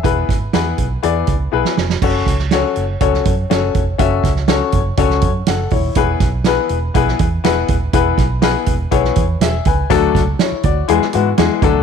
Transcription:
<<
  \new Staff \with { instrumentName = "Upright piano" } { \time 4/4 \key fis \minor \tempo 4 = 122 << { e''8 r2. r8 | r1 | r2. <a' fis''>8 <e' cis''>8~ | <e' cis''>8 r2. r8 |
r2. <gis' e''>8 <b' gis''>8~ | <b' gis''>8 r8 <e' cis''>8 <fis' d''>4 r4. | } \\ { <b e' gis' b'>8 r8 <b e' gis' b'>8 r8 <b e' gis' d''>8 r8 <b e' gis' b'>8 r8 | <cis' fis' a' cis''>8 r8 <cis' fis' a' cis''>8 r8 <cis' fis' a' cis''>8 r8 <cis' fis' a' cis''>8 r8 | <cis' fis' a' e''>8 r8 <cis' fis' a' cis''>8 r8 <cis' fis' a' cis''>8 r4. | <b e' gis' b'>8 r8 <b e' gis' b'>8 r8 <b e' gis' b'>8 r8 <b e' gis' b'>8 r8 |
<b e' gis' b'>8 r8 <b e' gis' b'>8 r8 <b e' gis' cis''>8 r4. | <fis a d' fis' a'>8 r4. <e gis b e' gis'>8 <e gis b e' fis'>8 <e gis b e' gis'>8 <fis a d' fis' a'>8 | } >> }
  \new Staff \with { instrumentName = "Fingered electric bass" } { \clef bass \time 4/4 \key fis \minor e,,8 gis,,8 e,8 b,,8 e,8 cis,8 b,,16 r16 f,,8 | fis,,8 cis,4 fis,,8 cis,8 fis,8 fis,,8 f,,8 | fis,,8 cis,4 fis,,8 cis,8 fis,8 fis,,8 dis,,8 | e,,8 b,,4 e,,8 b,,8 e,8 e,,8 dis,,8 |
e,,8 b,,4 e,,8 b,,8 e,8 e,,8 cis,8 | d,8 cis,8 r8 d,8 e,16 r16 gis,8 e,16 r16 d,16 cis,16 | }
  \new DrumStaff \with { instrumentName = "Drums" } \drummode { \time 4/4 <hh bd>8 <hh bd sn>8 <hh sn>8 <hh bd>8 hh8 <hh bd>8 r16 sn16 sn16 sn16 | <cymc bd>8 <hh bd sn>16 sn16 <hh sn>8 hh8 <hh bd>16 sn16 <hh bd>8 <hh sn>8 <hh bd>8 | <hh bd>8 <hh bd sn>16 sn16 <hh sn>8 <hh bd>8 <hh bd>16 sn16 <hh bd>8 <hh sn>8 <hho bd>8 | <hh bd>8 <hh bd sn>8 <hh sn>8 hh8 <hh bd>16 sn16 <hh bd>8 <hh sn>8 <hh bd>8 |
<hh bd>8 <hh bd sn>8 <hh sn>8 <hh bd>8 <hh bd>16 sn16 <hh bd>8 <hh sn>8 <hh bd>8 | <hh bd>8 <hh bd sn>8 <hh sn>8 <hh bd>8 hh16 sn16 hh8 <hh sn>8 <hh bd>8 | }
>>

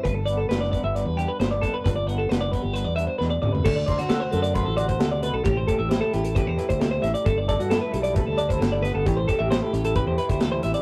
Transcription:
<<
  \new Staff \with { instrumentName = "Clean electric guitar" } { \time 4/4 \key g \major \tempo 4 = 133 b'16 a'16 d''16 a'16 b'16 d''16 d''16 e''16 d''16 b'16 g'16 b'16 c''16 d''16 a'16 b'16 | b'16 d''16 fis''16 a'16 b'16 d''16 b'16 g'16 b'16 d''16 e''16 c''16 b'16 d''16 d''16 b'16 | a'16 d''16 d''16 fis'16 a'16 c''16 a'16 d''16 b'16 a'16 d''16 c''16 a'16 d''16 b'16 a'16 | g'16 c''16 a'16 e''16 c''16 a'16 g'16 a'16 b'16 c''16 b'16 c''16 a'16 c''16 e''16 d''16 |
a'16 d''16 d''16 fis'16 a'16 b'16 a'16 d''16 b'16 a'16 d''16 c''16 a'16 d''16 b'16 a'16 | g'16 c''16 a'16 e''16 c''16 a'16 g'16 a'16 b'16 c''16 b'16 c''16 a'16 c''16 e''16 d''16 | }
  \new Staff \with { instrumentName = "Clean electric guitar" } { \time 4/4 \key g \major << { r4 d'4. d'4 d'8 | r4 d'4. d'4. | r8 c''8 fis'4 c''8 fis'4. | r8 g'8 e'4 g'8 e'4. |
r8 a'8 e'4 a'8 d'16 e'8. b8 | r8 g'8 e'4 g'8 e'4 c'8 | } \\ { g,8 b4 b8 g,4 b4 | g,8 b4 b8 g,4 b,8 c8 | d4. a4. c8 b,8 | a,4. a4. b,8 a,8 |
g,4. g4. d4 | a,4. a4. e4 | } >> }
  \new Staff \with { instrumentName = "Fingered electric bass" } { \clef bass \time 4/4 \key g \major g,,4 fis,,8 r16 g,,8 e,8 r16 g,,8 r8 | g,,4 fis,,8 r16 g,,8 e,8 r16 e,8 d,8 | d,8. d8 r16 fis,8. a,,8. d,8. b,,16 | a,,8 r16 a,,8 r16 a,,8. e,16 r16 d,8. a,,16 r16 |
g,,8. g,8 r16 b,,8. d,8. g,,8. g,,16 | a,,8 r16 a,,8 r16 a,,8. e,16 r16 d,8. a,,16 r16 | }
  \new DrumStaff \with { instrumentName = "Drums" } \drummode { \time 4/4 <hh bd>8 hh8 <hh sn>16 sn16 <hh bd>8 hh8 hh8 <hh sn>8 <hh bd>8 | <hh bd>8 hh8 <hh sn>8 <hh bd>8 hh8 hh8 sn8 toml16 tomfh16 | <cymc bd>8 <hh bd>16 hh16 <hh sn>8 hh16 hh16 <hh bd>8 hh16 <hh bd>16 <hh sn>8 hh8 | <hh bd>8 <hh bd>8 <hh sn>8 hh16 hh16 <hh bd>8 hh16 <hh bd>16 <hh sn>8 <hh sn>16 hh16 |
<hh bd>8 <hh bd>16 hh16 <hh sn>8 hh16 hh16 <hh bd>8 hh16 <hh bd>16 <hh sn>8 <hh sn>8 | <hh bd>8 <hh bd>8 <hh sn>8 hh16 hh16 <hh bd>8 hh16 <hh bd>16 <hh sn>8 <hh sn>16 hh16 | }
>>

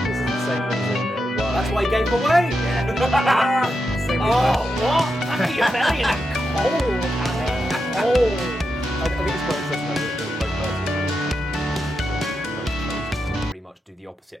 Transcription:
<<
  \new Staff \with { instrumentName = "Clean electric guitar" } { \time 5/4 \key g \lydian \tempo 4 = 133 a'8 g'4 e''8 cis''8 b'8 e''4 d''8 b'8 | a'8 g'4 e''8 cis''8 b'8 e''4 d''8 b'8 | b'8 a'4 fis''8 cis''8 b'8 e''4 d''8 b'8 | b'8 a'4 fis''8 cis''8 b'8 e''4 d''8 b'8 |
b'8 a'4 fis''8 cis''8 b'8 e''4 d''8 b'8 | b'8 a'4 fis''8 cis''8 b'8 e''4 d''8 b'8 | }
  \new Staff \with { instrumentName = "Clean electric guitar" } { \time 5/4 \key g \lydian << { r8 e'4 b8 d''4 b8 e'4 e'8 | r8 e'4 b8 d''4 b8 e'4 e'8 | r8 fis'4 d'8 b'4 d'8 fis'4 fis'8 | r8 fis'4 d'8 b'4 d'8 fis'4 fis'8 |
r8 fis'4 cis'8 b'4 cis'8 fis'4 fis'8 | r8 fis'4 cis'8 b'4 cis'8 fis'4 fis'8 | } \\ { b,4 g4. b,4. b,4 | b,4 g4. b,4. b,4 | b,4 fis4. b,4. b,4 | b,4 fis4. b,4. b,4 |
d4 fis4. a,4. d4 | d4 fis4. a,4. d4 | } >> }
  \new Staff \with { instrumentName = "Overdriven electric guitar" } { \clef bass \time 5/4 \key g \lydian r8 <b, g b d'>8 r8 <b, g b d'>8 r4 <b, g b d'>8 r4 <b, g b d'>8 | r8 <b, g b d'>8 r8 <b, g b d'>8 r4 <b, g b d'>8 r4 <b, g b d'>8 | r8 <b, fis b d'>8 r8 <b, fis b d'>8 r4 <b, fis b d'>8 r4 <b, fis b d'>8 | r8 <b, fis b d'>8 r8 <b, fis b d'>8 r4 <b, fis b d'>8 r4 <b, fis b d'>8 |
r8 <d fis a d'>8 r8 <d fis a d'>8 r4 <d fis a d'>8 r4 <d fis a d'>8 | r8 <d fis a d'>8 r8 <d fis a d'>8 r4 <d fis a d'>8 r4 <d fis a d'>8 | }
  \new Staff \with { instrumentName = "Picked electric bass" } { \clef bass \time 5/4 \key g \lydian b,,8 b,2 r8 b,,2 | b,8 b,,4 d,8 r4. g,,8 a,,8 b,,8 | b,,8 b,2 r8 d,2 | b,8 b,,4 fis,8 r2 cis,4 |
d,8 d2 r8 fis,2 | d8 d,4 a,,8 r2 a,,4 | }
  \new DrumStaff \with { instrumentName = "Drums" } \drummode { \time 5/4 r4 r4 r4 r4 r4 | r4 r4 r4 r4 r4 | <cymc bd>8 cymr8 <cymr sn>8 cymr8 <cymr sn>8 cymr8 <bd cymr>8 cymr8 cymr8 cymr8 | <bd cymr>8 cymr8 <cymr sn>8 <bd cymr>8 <cymr sn>8 <cymr sn>8 <bd cymr>8 <cymr sn>8 <bd cymr>8 cymr8 |
<bd cymr>8 cymr8 <cymr sn>8 cymr8 <cymr sn>8 <cymr sn>8 <bd cymr sn>8 cymr8 cymr8 cymr8 | <bd cymr>8 cymr8 <cymr sn>8 <bd cymr sn>8 <cymr sn>8 cymr8 <bd cymr sn>8 cymr8 \tuplet 3/2 { <bd sn>8 toml8 tomfh8 } | }
>>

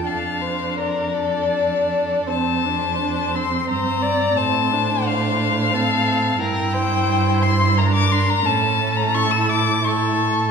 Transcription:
<<
  \new Staff \with { instrumentName = "Violin" } { \time 3/4 \key f \major \tempo 4 = 86 f''4 d''2 | a''4. c'''8 bes''4 | a''4 f''2 | g''4. c'''8 bes''16 d'''16 c'''16 bes''16 |
a''8. bes''16 cis'''16 e'''16 d'''8 cis'''4 | }
  \new Staff \with { instrumentName = "Violin" } { \time 3/4 \key f \major a'8 c''8 bes'8 a'8 a'4 | c''2 c''8 d''8 | c''2 a'4 | bes'8 c''4. bes'4 |
a'2 a'4 | }
  \new Staff \with { instrumentName = "Viola" } { \time 3/4 \key f \major d'2. | c'8 d'8 d'8 c'4. | c'8 d'4. c'4 | e'2 d'4 |
cis'4 e'4 e'4 | }
  \new Staff \with { instrumentName = "Cello" } { \clef bass \time 3/4 \key f \major f,2. | f,2 g,4 | a,2. | g,2. |
a,2. | }
>>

